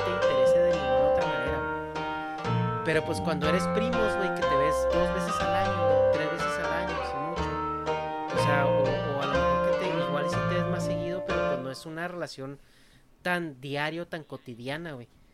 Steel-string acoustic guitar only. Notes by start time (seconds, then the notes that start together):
Already playing: D4
0.00 G4 B4
0.47 D3
0.97 D4 G4 B4
1.46 D#3
1.95 D#4 G4 A#4
2.44 A#3
2.92 D#4 G4 A#4
3.42 F3
3.92 C4 F4 C5
4.42 C3
4.90 C4 F4 A4
5.41 G3
5.89 D4 G4 B4
6.38 D3
6.88 D4 G4 B4
7.37 D#3
7.86 D#4 G4 A#4
8.35 A#3
8.85 D#4 G4 A#4
9.34 D3
9.82 D4 F4 A4
10.32 A3
10.80 D4 F4 A4
11.28 D3 A3 D4 F4 A4